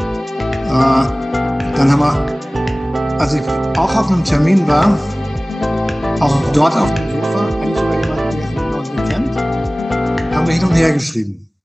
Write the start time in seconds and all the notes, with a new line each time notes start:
Already playing: E3 A3 C4 G4
0.00 A1 A3 E4 G4 B4, kick, shaker
0.14 shaker
0.27 shaker
0.39 A1 A3 E4 G4 E5, finger snap, shaker
0.53 finger snap, kick, shaker
0.67 B1, shaker
0.79 F3 B3 D4 G4 A4 F5, shaker
0.95 shaker
1.07 kick, shaker
1.22 shaker
1.33 B1 B3 G4 A4 F5, shaker
1.48 shaker
1.60 finger snap, kick, shaker
1.73 B1 B3 G4 A4 G5, shaker
1.88 shaker
2.02 shaker
2.13 B1 B3 G4 A4 E5, kick, shaker
2.28 finger snap, shaker
2.42 shaker
2.54 B1 B3 G4 A4 A5, shaker
2.68 finger snap, kick, shaker
2.82 C2
2.94 E3 A3 C4 G4 A4 E5, shaker
3.09 shaker
3.21 kick, shaker
3.36 shaker
3.47 C2 C4 G4 A4 E5, shaker
3.63 shaker
3.75 finger snap, kick, shaker
3.88 C2 C4 G4 A4 G5, shaker
4.03 shaker
4.17 shaker
4.28 C2 C4 G4 A4 D5, kick, shaker
4.44 shaker
4.57 shaker
4.68 C2 C4 G4 A4 G5, finger snap, shaker
4.81 C4 G4 A4 E5, finger snap, kick, shaker
4.96 G1, shaker
5.10 shaker
5.24 shaker
5.36 kick, shaker
5.49 high conga, shaker
5.61 A1 A3 E4 G4 C5, shaker
5.77 shaker
5.89 finger snap, kick, shaker
6.02 A1 A3 E4 G4 D5, low conga, shaker
6.16 high conga, shaker
6.30 low conga, shaker
6.41 A3 E4 G4 B4, kick, shaker
6.57 finger snap, shaker
6.70 shaker
6.82 A1 A3 E4 G4 E5, high conga, shaker
6.96 finger snap, kick, shaker
7.10 A2
7.22 A3 E4 G4 C5, shaker
7.38 shaker
7.50 kick, shaker
7.63 high conga, shaker
7.75 A1 A3 E4 G4 C5, shaker
7.91 shaker
8.03 finger snap, kick, shaker
8.16 A1 A3 E4 G4 D5, low conga, shaker
8.30 high conga, shaker
8.44 low conga, shaker
8.56 A3 E4 G4 B4, kick, shaker
8.72 shaker
8.85 shaker
8.96 A1 A3 E4 G4 E5, finger snap, high conga, shaker
9.10 finger snap, kick, shaker
9.24 B1, shaker
9.36 F3 B3 D4 G4 A4 F5, shaker
9.52 shaker
9.64 kick, shaker
9.78 high conga, shaker
9.90 B1 B3 G4 A4 F5, shaker
10.06 shaker
10.18 finger snap, kick, shaker
10.31 B1 B3 G4 A4 G5, low conga, shaker
10.44 high conga, shaker
10.59 low conga, shaker
10.70 B1 B3 G4 A4 E5, kick, shaker
10.85 finger snap, shaker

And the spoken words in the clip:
äh, dann haben wir, als ich auch auf einem Termin war, auch dort auf einem Sofa, eigentlich sogar jemand, der den Ausli kennt, haben wir hin und her geschrieben.